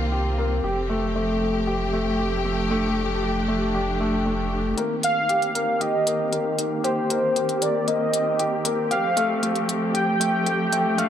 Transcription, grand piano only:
Already playing: A#3 G4
0.12 G4
0.38 A#3
0.64 G4
0.90 A3
1.15 A3
1.67 G4
1.93 A3
2.19 G4
2.45 A3
2.71 A3
3.23 G4
3.48 A3
3.75 G4
4.00 A3
4.26 A3
4.78 A#3
5.29 G4
5.55 A#3
5.80 G4
6.07 A#3
6.33 A#3
6.84 G4
7.10 A#3
7.36 G4
7.62 A#3
7.88 A#3
8.40 G4
8.65 A#3
8.91 G4
9.17 A3
9.43 A3
9.94 G4
10.20 A3
10.46 G4
10.72 A3
10.98 A3

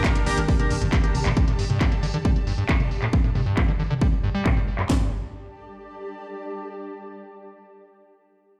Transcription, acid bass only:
0.04 G3
0.15 D3
0.26 D3
0.37 D3
0.48 G3
0.71 G2
0.82 G2
1.26 A2
1.37 G2
1.48 A2
1.59 G2
1.70 G2
1.81 G3
1.92 D3
2.03 D3
2.14 D3
2.25 G3
2.47 G2
2.58 G2
3.02 A2
3.13 G2
3.24 A2
3.35 G2
3.46 G2
3.57 G3
3.68 D3
3.79 D3
3.90 D3
4.01 G3
4.24 G2
4.35 G3
4.46 F#2
4.57 G2
4.79 F#2
4.90 G2

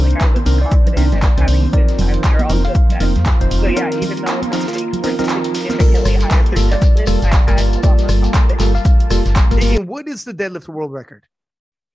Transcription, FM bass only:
Already playing: C2
0.46 C2
0.97 C2
1.12 G1
1.38 C2
1.48 C2
1.99 F1
2.49 F1
3.00 F1
3.16 F2
3.41 F1
3.51 F1
6.05 G1
6.56 G1
7.07 F1
7.22 G1
7.48 G1
7.58 G1
8.09 G1
8.60 G1
9.10 F1
9.26 G1
9.51 G1
9.61 G1

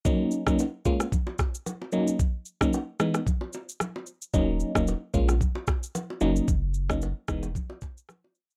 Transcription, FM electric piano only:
0.05 F#3 A#3 C#4 D#4
0.46 F#3 A#3 C#4 D#4
0.85 G#3 A#3 C#4 F4
1.92 F#3 A#3 C#4 D#4
2.61 F#3 A#3 C#4 D#4
3.00 E3 G#3 B3 D#4
4.34 F#3 A#3 C#4 D#4
4.75 F#3 A#3 C#4 D#4
5.14 G#3 A#3 C#4 F4
6.21 F#3 A#3 C#4 D#4
6.89 F#3 A#3 C#4 D#4
7.28 E3 G#3 B3 D#4

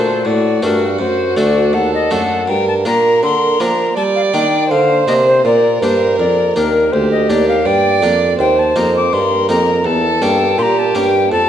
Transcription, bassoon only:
Already playing: A#2
0.26 A2
0.63 G2
1.00 F#2
1.37 D2
1.74 D#2
2.12 F#2
2.50 G2
2.86 A#2
3.24 D3
3.61 F3
3.97 G3
4.34 D#3
4.70 D3
5.07 C3
5.44 A#2
5.82 G2
6.19 F2
6.56 D#2
6.93 D2
7.29 D#2
7.66 G2
8.02 F2
8.39 D#2
8.76 F2
9.13 G2
9.49 F2
9.85 E2
10.21 G2
10.58 A#2
10.95 G2
11.32 F2

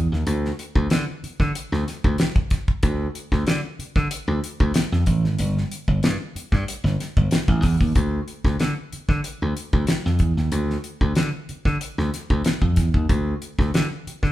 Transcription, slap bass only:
0.12 D#2
0.27 D2
0.75 D2
0.91 D3
1.24 muted slap bass stroke
1.40 D3
1.72 D2
2.04 D2
2.83 D2
3.32 D2
3.47 D3
3.79 muted slap bass stroke
3.96 D3
4.28 D2
4.60 D2
4.92 F2
5.07 A1
5.24 G#1
5.39 G1
5.88 G1
6.04 G2
6.35 muted slap bass stroke
6.52 G2
6.84 G1
7.17 G1
7.48 A1
7.64 E2
7.81 D#2
7.96 D2
8.44 D2
8.60 D3
8.93 muted slap bass stroke
9.09 D3
9.42 D2
9.73 D2
10.06 F2
10.20 E2
10.37 D#2
10.52 D2
11.01 D2
11.16 D3
11.49 muted slap bass stroke
11.65 D3
11.98 D2
12.30 D2
12.62 F2
12.77 E2
12.94 D#2
13.09 D2
13.59 D2
13.74 D3
14.07 muted slap bass stroke
14.23 D3

